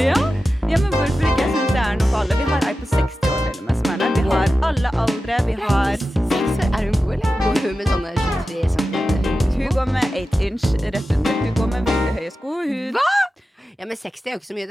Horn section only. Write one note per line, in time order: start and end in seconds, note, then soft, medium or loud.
0.92 1.02 A3 medium
0.92 1.02 G4 loud
0.92 1.02 C5 loud
1.23 1.33 A3 loud
1.23 1.33 G4 medium
1.23 1.33 C5 loud
1.54 1.74 A3 medium
1.54 1.73 G4 loud
1.54 1.74 C5 loud
2.30 2.43 G3 medium
2.30 2.43 D#4 medium
2.30 2.43 A#4 loud
2.46 2.55 D#3 medium
2.46 2.56 C4 medium
2.46 2.55 G4 loud
2.92 3.01 G3 medium
2.92 3.02 D#4 medium
2.92 3.01 A#4 medium
3.22 3.48 G3 loud
3.22 3.47 D#4 medium
3.22 3.48 C5 loud
7.23 7.36 D#3 medium
7.23 7.36 C4 medium
7.23 7.36 A4 loud
7.39 7.49 D#3 medium
7.39 7.49 C4 medium
7.39 7.49 G4 loud
7.86 7.95 D#3 medium
7.86 7.95 C4 medium
7.86 7.95 G4 medium
8.16 8.41 D#3 loud
8.16 8.41 C4 medium
8.16 8.41 A4 loud
11.86 12.08 G3 medium
11.86 12.08 D#4 medium
11.86 12.08 A#4 loud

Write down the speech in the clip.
Ja. ja, men hvorfor ikke? Jeg syns det er noe for alle. Vi har ei på 60 år til og med som er der. Vi har alle aldre. Vi har! Seks år. Er hun god, eller? Går hun med sånne 23 cm høye sko? Hun går med 8 inch rett under. Hun går med veldig høye sko. Hun, Hva?! Ja, men 60 er jo ikke så mye.